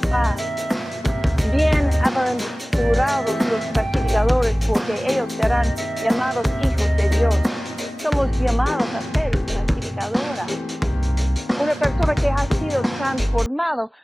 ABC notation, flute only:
X:1
M:4/4
L:1/16
Q:"Swing 16ths" 1/4=89
K:C
V:1 name="Flute"
_e2 =e4 e2 _e3 e z4 | d2 e4 g3 z6 z | _e2 =e4 e2 _e3 e z4 | z16 |
z16 |]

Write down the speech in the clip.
paz. Bien bienaventurados los pacificadores, porque ellos serán llamados hijos de Dios. Somos llamados a ser pacificadoras. Una persona que ha sido transformado